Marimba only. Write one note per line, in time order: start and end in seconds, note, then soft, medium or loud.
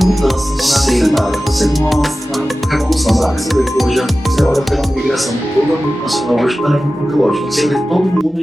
0.01 0.20 D#4 medium
0.01 0.20 F4 medium
0.01 0.21 G#4 medium
0.30 0.49 C4 medium
0.30 0.49 D#4 medium
0.30 0.50 G#4 loud
0.75 0.92 C4 medium
0.75 0.92 D#4 medium
0.75 0.92 G#4 medium
1.17 1.37 C4 medium
1.17 1.37 D#4 medium
1.17 1.37 G#4 medium
1.46 1.66 C4 loud
1.46 1.66 D#4 medium
1.46 1.66 G#4 loud
1.92 2.09 C4 medium
1.92 2.09 D#4 medium
1.92 2.09 G#4 medium
2.34 2.53 C4 medium
2.34 2.53 D#4 medium
2.34 2.54 G#4 medium
2.63 2.82 C4 medium
2.63 2.82 D#4 medium
2.63 2.83 A#4 loud
3.08 3.25 C4 medium
3.08 3.25 D#4 medium
3.08 3.25 A#4 medium
3.51 3.70 C4 medium
3.51 3.70 D#4 medium
3.51 3.70 A#4 medium
3.80 3.99 C4 medium
3.80 3.99 D#4 medium
3.80 3.99 A#4 loud
4.25 4.42 C4 medium
4.25 4.42 D#4 medium
4.25 4.42 A#4 medium
4.67 4.86 C4 medium
4.67 4.86 D#4 medium
4.67 4.87 A#4 medium
4.96 5.15 D#4 medium
4.96 5.15 F4 medium
4.96 5.16 G#4 medium
5.41 5.58 D#4 medium
5.41 5.58 F4 medium
5.41 5.58 G#4 medium
5.83 6.03 D#4 medium
5.83 6.03 F4 medium
5.83 6.03 G#4 medium
6.12 6.32 D#4 medium
6.12 6.32 F4 medium
6.12 6.32 G#4 loud
6.58 6.74 D#4 medium
6.58 6.75 F4 medium
6.58 6.75 G#4 medium
7.00 7.19 D#4 medium
7.00 7.19 F4 medium
7.00 7.19 G#4 medium
7.29 7.48 D#4 medium
7.29 7.48 F4 medium
7.29 7.49 G#4 medium
7.75 7.91 D#4 medium
7.75 7.91 F4 medium
7.75 7.91 G#4 medium
8.16 8.21 D#4 medium
8.16 8.21 F4 medium
8.16 8.21 G#4 medium